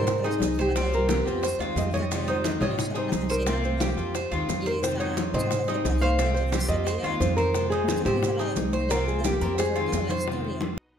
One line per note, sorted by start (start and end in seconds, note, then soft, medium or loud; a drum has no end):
0.00 0.37 G#2 loud
0.00 0.26 A#4 medium
0.00 0.23 C5 medium
0.07 muted steel-string acoustic guitar stroke medium
0.07 high bongo medium
0.07 high conga soft
0.07 low conga medium
0.07 maracas medium
0.24 0.41 G3 medium
0.24 0.40 C4 medium
0.24 0.57 D#4 medium
0.24 0.41 D#4 medium
0.24 0.40 G#4 medium
0.24 0.56 G#4 medium
0.24 high bongo soft
0.24 high conga soft
0.24 maracas soft
0.40 1.20 C2 loud
0.40 0.75 C4 medium
0.40 0.75 D#4 medium
0.40 0.75 G#4 medium
0.40 high bongo soft
0.40 low bongo medium
0.40 high conga medium
0.40 maracas medium
0.58 0.91 G4 medium
0.58 0.75 C5 medium
0.58 high bongo soft
0.58 high conga soft
0.58 maracas soft
0.75 1.09 C3 medium
0.75 1.08 F3 medium
0.75 1.08 A#3 medium
0.75 1.08 C4 medium
0.75 1.09 C4 medium
0.75 1.09 F4 medium
0.75 high bongo medium
0.75 high conga soft
0.75 maracas medium
0.92 1.25 A#4 medium
0.92 high bongo soft
0.92 high conga soft
0.92 maracas soft
1.09 1.25 F3 medium
1.09 1.26 A#3 medium
1.09 1.25 C4 medium
1.09 1.25 F4 medium
1.09 1.42 G4 medium
1.09 high bongo medium
1.09 high conga loud
1.09 maracas medium
1.26 1.57 F2 loud
1.26 1.43 F3 medium
1.26 1.43 A#3 medium
1.26 1.42 C4 medium
1.26 1.43 F4 medium
1.26 high conga soft
1.26 maracas soft
1.43 1.59 C5 medium
1.43 muted steel-string acoustic guitar stroke medium
1.43 high bongo medium
1.43 high conga soft
1.43 maracas medium
1.59 1.75 D#2 medium
1.59 1.75 D#3 medium
1.59 1.75 G#3 medium
1.59 1.76 C4 medium
1.59 1.76 F4 medium
1.59 1.93 F4 medium
1.59 high bongo soft
1.59 high conga soft
1.59 maracas soft
1.76 2.56 F2 medium
1.76 2.10 D#3 medium
1.76 2.10 G#3 medium
1.76 2.10 C4 medium
1.76 2.11 F4 medium
1.76 1.93 D#5 loud
1.76 high bongo soft
1.76 low bongo medium
1.76 high conga medium
1.76 maracas medium
1.94 2.29 C#5 loud
1.94 2.27 D#5 medium
1.94 high bongo soft
1.94 high conga medium
1.94 maracas soft
2.11 2.44 C3 medium
2.11 2.43 D#3 medium
2.11 2.43 G#3 medium
2.11 2.44 C4 medium
2.11 2.44 F4 medium
2.11 high bongo medium
2.11 high conga soft
2.11 maracas medium
2.27 2.61 D#4 medium
2.27 2.46 C5 medium
2.27 high bongo soft
2.27 high conga soft
2.27 maracas soft
2.44 2.61 D#3 medium
2.44 2.60 G#3 medium
2.44 2.60 C4 medium
2.44 2.59 F4 medium
2.44 2.62 D#5 loud
2.44 high bongo medium
2.44 high conga loud
2.44 maracas medium
2.60 3.09 G#2 loud
2.60 2.77 D#3 medium
2.60 2.78 G#3 medium
2.60 2.77 C4 medium
2.60 2.78 F4 medium
2.60 2.97 C#5 medium
2.60 2.95 D#5 medium
2.60 high conga soft
2.60 low conga medium
2.60 maracas soft
2.78 muted steel-string acoustic guitar stroke medium
2.78 high bongo medium
2.78 high conga soft
2.78 low conga medium
2.78 maracas medium
2.94 3.12 G3 medium
2.94 3.11 C4 medium
2.94 3.11 D#4 medium
2.94 3.29 D#4 medium
2.94 3.12 G#4 medium
2.94 3.28 C5 medium
2.94 high bongo soft
2.94 high conga soft
2.94 maracas soft
3.12 3.92 C2 loud
3.12 3.46 C4 medium
3.12 3.46 D#4 medium
3.12 3.46 G#4 medium
3.12 high bongo soft
3.12 low bongo medium
3.12 high conga medium
3.12 maracas medium
3.29 3.62 A#4 medium
3.29 3.46 C5 medium
3.29 high bongo soft
3.29 high conga soft
3.29 maracas soft
3.46 3.80 C3 medium
3.46 3.79 F3 medium
3.46 3.80 A#3 medium
3.46 3.80 C4 medium
3.46 3.81 F4 medium
3.46 high bongo medium
3.46 high conga soft
3.46 maracas medium
3.64 3.96 C5 medium
3.64 high bongo soft
3.64 high conga soft
3.64 maracas soft
3.80 3.97 F3 soft
3.80 3.96 A#3 medium
3.80 3.96 C4 medium
3.80 3.96 F4 medium
3.80 4.14 G4 medium
3.80 high bongo medium
3.80 high conga loud
3.80 maracas medium
3.97 4.29 F2 medium
3.97 4.14 F3 medium
3.97 4.14 A#3 medium
3.97 4.14 C4 medium
3.97 4.14 F4 medium
3.97 high conga soft
3.97 maracas soft
4.15 4.31 C5 medium
4.15 muted steel-string acoustic guitar stroke medium
4.15 high bongo medium
4.15 high conga soft
4.15 maracas medium
4.31 4.48 D#2 medium
4.31 4.48 D#3 medium
4.31 4.48 G#3 medium
4.31 4.48 C4 medium
4.31 4.48 F4 medium
4.31 4.65 F4 medium
4.31 high bongo soft
4.31 high conga soft
4.31 maracas soft
4.48 5.28 F2 medium
4.48 4.82 D#3 medium
4.48 4.82 G#3 medium
4.48 4.82 C4 medium
4.48 4.83 F4 medium
4.48 high bongo soft
4.48 low bongo medium
4.48 high conga medium
4.48 maracas medium
4.66 4.84 A#4 medium
4.66 4.99 C5 medium
4.66 high bongo soft
4.66 maracas soft
4.83 5.16 C3 medium
4.83 5.16 D#3 medium
4.83 5.16 G#3 medium
4.83 5.17 C4 medium
4.83 5.17 F4 medium
4.83 4.99 C5 medium
4.83 high bongo medium
4.83 high conga soft
4.83 maracas medium
5.00 5.33 D#4 medium
5.00 5.33 C#5 medium
5.00 high bongo soft
5.00 high conga soft
5.00 maracas soft
5.17 5.33 D#3 medium
5.17 5.34 G#3 medium
5.17 5.34 C4 medium
5.17 5.34 F4 medium
5.17 high bongo medium
5.17 high conga medium
5.17 maracas medium
5.33 5.81 G#2 loud
5.33 5.51 D#3 medium
5.33 5.51 G#3 medium
5.33 5.51 C4 medium
5.33 5.51 F4 medium
5.33 5.67 C5 medium
5.33 6.01 D#5 medium
5.33 high conga soft
5.33 low conga medium
5.33 maracas soft
5.51 muted steel-string acoustic guitar stroke medium
5.51 high bongo medium
5.51 high conga soft
5.51 low conga medium
5.51 maracas medium
5.68 5.85 G3 medium
5.68 5.85 C4 medium
5.68 6.01 D#4 medium
5.68 5.85 D#4 medium
5.68 5.84 G#4 medium
5.68 high bongo soft
5.68 high conga soft
5.68 maracas soft
5.85 6.64 C2 loud
5.85 6.18 C4 medium
5.85 6.19 D#4 medium
5.85 6.19 G#4 medium
5.85 high bongo soft
5.85 low bongo medium
5.85 high conga medium
5.85 maracas medium
6.01 6.18 C5 medium
6.01 6.33 F5 loud
6.01 high bongo soft
6.01 high conga soft
6.01 maracas soft
6.18 6.52 C3 medium
6.18 6.51 F3 medium
6.18 6.51 A#3 medium
6.18 6.52 C4 medium
6.18 6.52 F4 medium
6.18 high bongo medium
6.18 high conga soft
6.18 maracas medium
6.34 6.67 C5 loud
6.34 high bongo soft
6.34 high conga soft
6.34 maracas soft
6.52 6.68 F3 medium
6.52 6.69 A#3 soft
6.52 6.68 C4 medium
6.52 6.68 F4 medium
6.52 6.86 G4 medium
6.52 high bongo medium
6.52 high conga loud
6.52 maracas medium
6.69 7.01 F2 loud
6.69 6.86 F3 medium
6.69 6.86 A#3 medium
6.69 6.86 C4 medium
6.69 6.86 F4 medium
6.69 7.20 D#5 loud
6.69 high conga soft
6.69 maracas soft
6.86 7.03 C5 medium
6.86 muted steel-string acoustic guitar stroke medium
6.86 high bongo medium
6.86 high conga soft
6.86 maracas medium
7.02 7.19 D#2 medium
7.02 7.19 D#3 medium
7.02 7.20 G#3 medium
7.02 7.20 C4 medium
7.02 7.19 F4 medium
7.02 7.37 F4 medium
7.02 high bongo soft
7.02 high conga soft
7.02 maracas soft
7.20 8.00 F2 medium
7.20 7.54 D#3 medium
7.20 7.54 G#3 medium
7.20 7.54 C4 medium
7.20 7.55 F4 medium
7.20 7.36 C5 medium
7.20 high bongo soft
7.20 low bongo medium
7.20 high conga medium
7.20 maracas medium
7.37 7.70 A#4 loud
7.37 7.71 C5 medium
7.37 high bongo soft
7.37 maracas soft
7.54 7.88 C3 medium
7.54 7.87 D#3 medium
7.54 7.88 G#3 medium
7.54 7.88 C4 medium
7.54 7.89 F4 medium
7.54 high bongo medium
7.54 high conga soft
7.54 maracas medium
7.70 8.05 D#4 medium
7.70 8.05 G#4 medium
7.70 high bongo soft
7.70 high conga soft
7.70 maracas soft
7.88 8.05 D#3 soft
7.88 8.05 G#3 medium
7.88 8.05 C4 medium
7.88 8.04 F4 medium
7.88 high bongo medium
7.88 high conga medium
7.88 maracas medium
8.05 8.53 G#2 medium
8.05 8.21 D#3 medium
8.05 8.22 G#3 medium
8.05 8.22 C4 medium
8.05 8.22 F4 medium
8.05 8.87 G4 medium
8.05 8.39 C5 medium
8.05 high conga soft
8.05 low conga medium
8.05 maracas soft
8.23 muted steel-string acoustic guitar stroke medium
8.23 high bongo medium
8.23 high conga soft
8.23 low conga medium
8.23 maracas medium
8.39 8.57 G3 medium
8.39 8.57 C4 medium
8.39 8.73 D#4 medium
8.39 8.56 D#4 medium
8.39 8.56 G#4 medium
8.39 high bongo soft
8.39 high conga soft
8.39 maracas soft
8.56 9.36 C2 medium
8.56 8.91 C4 medium
8.56 8.91 D#4 medium
8.56 high bongo soft
8.56 low bongo medium
8.56 high conga medium
8.56 maracas medium
8.73 8.90 C5 medium
8.73 high bongo soft
8.73 high conga soft
8.73 maracas soft
8.90 9.24 C3 medium
8.90 9.25 F3 medium
8.90 9.25 A#3 medium
8.90 9.24 C4 medium
8.90 9.25 C4 medium
8.90 9.25 F4 medium
8.90 9.06 A#4 medium
8.90 high bongo medium
8.90 high conga soft
8.90 maracas medium
9.08 9.25 G#4 medium
9.08 high bongo soft
9.08 high conga soft
9.08 maracas soft
9.24 9.42 F3 soft
9.24 9.42 A#3 medium
9.24 9.42 C4 soft
9.24 9.41 F4 medium
9.24 9.57 G4 medium
9.24 9.41 G4 medium
9.24 high bongo medium
9.24 high conga medium
9.24 maracas medium
9.41 9.89 F2 loud
9.41 9.59 F3 medium
9.41 9.59 A#3 medium
9.41 9.58 C4 medium
9.41 9.58 F4 medium
9.41 9.58 A#4 medium
9.41 high conga soft
9.41 maracas soft
9.58 10.06 G#4 medium
9.58 9.75 C5 medium
9.58 muted steel-string acoustic guitar stroke medium
9.58 high bongo medium
9.58 high conga soft
9.58 maracas medium
9.76 9.92 D#3 medium
9.76 9.93 G#3 medium
9.76 9.92 C4 medium
9.76 10.09 F4 medium
9.76 9.92 F4 medium
9.76 high bongo soft
9.76 high conga soft
9.76 maracas soft
9.92 10.72 F2 medium
9.92 10.26 D#3 medium
9.92 10.26 G#3 medium
9.92 10.26 C4 medium
9.92 10.27 F4 medium
9.92 high bongo soft
9.92 low bongo medium
9.92 high conga medium
9.92 maracas medium
10.09 10.27 C5 medium
10.09 high bongo soft
10.09 high conga medium
10.09 maracas soft
10.26 10.60 C3 medium
10.26 10.59 D#3 medium
10.26 10.60 G#3 medium
10.26 10.60 C4 medium
10.26 10.61 F4 medium
10.26 high bongo medium
10.26 high conga soft
10.43 high bongo soft
10.43 high conga soft
10.61 10.77 D#3 soft
10.61 10.77 G#3 soft
10.61 10.78 C4 medium
10.61 10.77 F4 medium
10.61 high bongo medium
10.61 high conga medium